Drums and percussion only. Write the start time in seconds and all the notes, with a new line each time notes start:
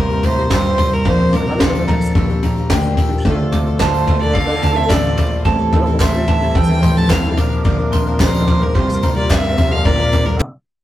0.09 tambourine
0.23 floor tom, tambourine
0.50 kick, snare, clap, floor tom, tambourine
0.65 tambourine
0.78 floor tom, tambourine
1.05 kick, floor tom, tambourine
1.21 tambourine
1.33 floor tom, tambourine
1.60 kick, snare, clap, floor tom, tambourine
1.75 tambourine
1.88 floor tom, tambourine
2.02 tambourine
2.15 kick, floor tom, tambourine
2.30 tambourine
2.43 floor tom, tambourine
2.57 tambourine
2.70 kick, snare, clap, floor tom, tambourine
2.85 tambourine
2.97 floor tom, tambourine
3.12 tambourine
3.25 kick, floor tom, tambourine
3.52 floor tom, tambourine
3.66 tambourine
3.80 kick, snare, clap, floor tom, tambourine
3.94 tambourine
4.07 floor tom
4.22 tambourine
4.35 kick, floor tom
4.49 tambourine
4.62 floor tom, tambourine
4.77 tambourine
4.90 kick, snare, clap, floor tom, tambourine
5.04 tambourine
5.17 floor tom, tambourine
5.31 tambourine
5.45 kick, floor tom, tambourine
5.73 floor tom
5.87 tambourine
6.00 kick, snare, clap, floor tom, tambourine
6.14 tambourine
6.28 floor tom, tambourine
6.42 tambourine
6.55 kick, floor tom
6.69 tambourine
6.83 floor tom, tambourine
6.97 tambourine
7.10 kick, snare, clap, floor tom, tambourine
7.24 tambourine
7.37 floor tom, tambourine
7.52 tambourine
7.65 kick, floor tom, tambourine
7.93 floor tom, tambourine
8.07 tambourine
8.20 kick, snare, clap, floor tom, tambourine
8.35 tambourine
8.48 floor tom, tambourine
8.62 tambourine
8.75 kick, floor tom
8.90 tambourine
9.03 floor tom, tambourine
9.17 tambourine
9.29 kick, snare, clap, floor tom, tambourine
9.44 tambourine
9.58 floor tom, tambourine
9.71 tambourine
9.85 kick, floor tom, tambourine
9.99 tambourine
10.12 floor tom, tambourine
10.26 tambourine